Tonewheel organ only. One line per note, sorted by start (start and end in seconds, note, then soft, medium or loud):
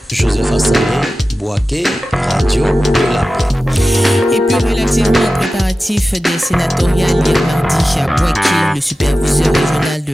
0.20 0.60 A#3 medium
0.20 0.61 F4 medium
0.20 0.60 G4 medium
0.20 0.60 A4 medium
0.65 0.84 A#3 medium
0.65 0.84 F4 medium
0.65 0.84 G4 medium
0.65 0.84 A4 loud
2.40 2.81 A#3 medium
2.40 2.81 F4 medium
2.40 2.81 G4 medium
2.40 2.81 A4 medium
2.85 3.04 A#3 medium
2.85 3.04 F4 medium
2.85 3.04 G4 medium
2.85 3.04 A4 loud
3.77 4.57 A#3 medium
3.77 4.57 F4 medium
3.77 4.57 G4 medium
3.77 4.57 A#4 loud
4.60 5.01 A#3 medium
4.60 5.01 F4 medium
4.60 5.01 G4 medium
4.60 5.01 A4 medium
5.05 5.24 A#3 medium
5.05 5.24 F4 medium
5.05 5.24 G4 medium
5.05 5.24 A4 loud
6.80 7.21 A#3 medium
6.80 7.21 F4 medium
6.80 7.21 G4 medium
6.80 7.21 A4 medium
7.25 7.45 A#3 medium
7.25 7.45 F4 medium
7.25 7.45 G4 medium
7.25 7.45 A4 loud
9.01 9.41 A#3 medium
9.01 9.41 F4 medium
9.01 9.41 G4 medium
9.01 9.41 A4 medium
9.45 9.65 A#3 loud
9.45 9.65 F4 medium
9.45 9.65 G4 medium
9.45 9.65 A4 loud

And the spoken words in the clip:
Joseph Assalé, Boaké, Radio de la Paix. Et puis relativement aux préparatifs des sénatoriales hier mardi à Boaké, le superviseur régional de